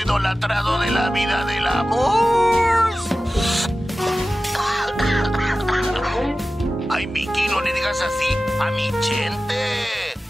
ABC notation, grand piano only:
X:1
M:4/4
L:1/16
Q:"Swing" 1/4=73
K:Bbm
V:1 name="Grand piano"
=A z3 [_A,B,CDf]4 [B,CE]8 | [G,A,B,Df]8 [G,=A,CE_A]8 | [F,CDEA]16 |]